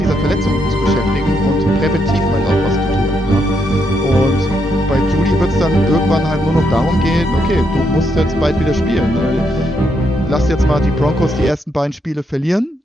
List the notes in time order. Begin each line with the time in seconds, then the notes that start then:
Already playing: G#6
0.03 G1 G2 G3 D4 G4 A#4 C6, taiko
0.24 G2 G3 D4
0.44 G1 G2 G3 A#3 D4
0.64 G2 G3 D4 G4
0.85 G1 G2 G3 D4 A#5
1.06 G2 G3 D4 G4
1.26 G1 G2 G3 D4 A#5
1.46 G2 G3 D4
1.66 G1 G2 G3 D4 A#5
1.87 G2 G3 D4 G4
2.07 G1 G2 G3 D4 F4 G4 F5
2.27 G2 G3 A#3 D4
2.47 G1 G2 G3 D4 G5
2.67 G2 G3 D4
2.88 G1 G2 G3 D4
3.09 G2 G3 D4
3.28 G1 G2 G3 D4 G4 A#4 G5 D6
3.49 G2 G3 D4
3.69 G1 G2 G3 A#3 D4
3.90 G2 G3 D4 G4
4.10 G1 G2 G3 D4
4.30 G2 G3 D4 G4
4.51 G1 G2 G3 D4 A#5
4.71 G2 G3 D4
4.91 G1 G2 G3 D4 A#5
5.12 G2 G3 D4 G4
5.32 G1 G2 G3 D4 G4
5.52 G2 G3 A#3 D4
5.72 G1 G2 G3 D4 G5
5.92 G2 G3 D4
6.12 G1 G2 G3 D4 G5
6.33 G2 G3 D4
6.53 E1 E2 E3 G3 E4 G4 B5, taiko
6.74 E2 E3 G3 B3 E4
6.94 E1 E2 G3 E4
7.14 E2 G3 E4
7.34 E1 E2 E3 G3 E4
7.54 E2 G3 E4
7.74 E1 E2 E3 G3 B3 E4 E5, taiko
7.95 E2 E3 G3 B3 E4
8.15 E1 E2 E3 G3 E4 E5
8.36 E2 G3 E4
8.56 E1 E2 G3 E4
8.76 E2 G3 E4
8.96 E1 E2 E3 G3 E4 D5
9.17 E2 E3 G3 B3 E4
9.37 E1 E2 E3 G3 B3 E4 E5
9.57 E2 E3 G3 B3 E4
9.77 C2 C3 G3 C4 D#4 G4 C5 G5, taiko, cymbal swell
9.97 C2 C3 G3 D#4
10.18 C2 D#3 G3 D#4
10.38 C2 G3 C4 D#4
10.59 C2 C3 G3 D#4, taiko
10.79 C2 G3 C4 D#4
10.99 C2 C3 G3 D#4
11.19 C2 C3 G3 D#4
11.40 C2 C3 G3 D#4, taiko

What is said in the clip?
dieser Verletzung zu beschäftigen und präventiv halt auch was zu tun. Ja. Und bei Judy wird es dann irgendwann halt nur noch darum gehen, okay, du musst jetzt bald wieder spielen. Äh, lass jetzt mal die Broncos die ersten beiden Spiele verlieren.